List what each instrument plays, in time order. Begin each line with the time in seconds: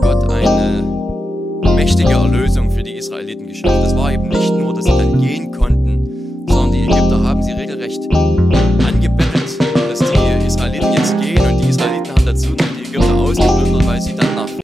Already playing: fm electric piano F3 A#3 C4 D4 G4 A#4 C5
0.02 fingered electric bass F#1, fm electric piano F4 D5
0.29 fm electric piano D4 A#4
0.42 fingered electric bass F1, fm electric piano F3 G#3 C4 D#4
0.46 fm electric piano G4
1.09 muted fingered electric bass stroke
1.63 fingered electric bass F1, fm electric piano F3 G#3 C4 D#4
1.67 fm electric piano F4
1.90 fingered electric bass F2
2.02 fingered electric bass A#1, fm electric piano F3 G#3 C4 D4
2.07 fm electric piano G4
2.46 fingered electric bass F1
3.64 fingered electric bass F1, fm electric piano F3 G#3 C4 D#4
3.69 fm electric piano G4
4.31 fm electric piano F3 G#3 C4 D#4 A#4, muted fingered electric bass stroke
4.86 fingered electric bass C2, fm electric piano F3 A#3 C4 D4
4.91 fm electric piano G4
5.14 fingered electric bass C3
5.70 fingered electric bass C2
6.48 fingered electric bass F#1, fm electric piano F3 A#3 C4 D4
6.53 fm electric piano A#4
6.88 fingered electric bass F1, fm electric piano F3 G#3 C4 D#4
6.93 fm electric piano G4
7.57 muted fingered electric bass stroke
8.10 fingered electric bass D#2, fm electric piano F3 G#3 C4 D#4
8.15 fm electric piano G4
8.38 fingered electric bass F2
8.51 fingered electric bass A#1, fm electric piano F3 G#3 C4 D4, snare
8.56 fm electric piano G4
8.79 snare
8.94 fingered electric bass A#1
9.20 snare
9.35 snare
9.60 fm electric piano D4 A#4, snare
9.75 fm electric piano F4 D5, snare
10.01 fm electric piano C5, snare
10.13 fingered electric bass F1, fm electric piano F3 G#3 C4 D#4, kick, closed hi-hat
10.18 fm electric piano G4
10.40 closed hi-hat
10.58 closed hi-hat
10.78 fm electric piano F3 G#3 C4 D#4, muted fingered electric bass stroke, closed hi-hat
10.83 fm electric piano G4
10.97 hollow-body jazz guitar G#3 D#4 G4, finger snap, snare, closed hi-hat
11.23 closed hi-hat
11.35 fingered electric bass C2, fm electric piano F3 A#3 C4 D4, kick, closed hi-hat
11.40 fm electric piano G4
11.62 fingered electric bass C3, closed hi-hat
11.78 hollow-body jazz guitar D4 F4 A#4, snare, closed hi-hat
12.05 closed hi-hat
12.17 fingered electric bass C2, kick, closed hi-hat
12.43 closed hi-hat
12.58 finger snap, muted hollow-body jazz guitar stroke, snare, closed hi-hat
12.85 closed hi-hat
12.97 fingered electric bass F#1, fm electric piano F3 A#3 C4 D4, hollow-body jazz guitar D4, snare
13.01 hollow-body jazz guitar F4 A#4, fm electric piano F4, closed hi-hat
13.26 closed hi-hat
13.37 fingered electric bass F1, fm electric piano F3 G#3 C4 D#4
13.41 fm electric piano F#4, closed hi-hat
13.48 fm electric piano G4
13.65 closed hi-hat
13.80 kick, closed hi-hat
14.06 muted fingered electric bass stroke, closed hi-hat
14.21 hollow-body jazz guitar G#3 D#4 G4, finger snap, snare, closed hi-hat
14.47 closed hi-hat